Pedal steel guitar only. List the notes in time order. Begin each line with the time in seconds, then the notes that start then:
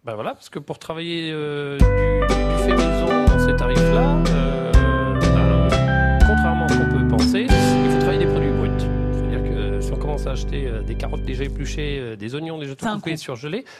1.82 B4
2.22 D5
2.32 D5
2.71 D5
2.79 E5
3.10 D5
3.29 B4
3.58 B4
4.75 C5
5.15 D5
5.38 D5
5.72 E5
5.88 G5
6.21 F#5
7.49 G5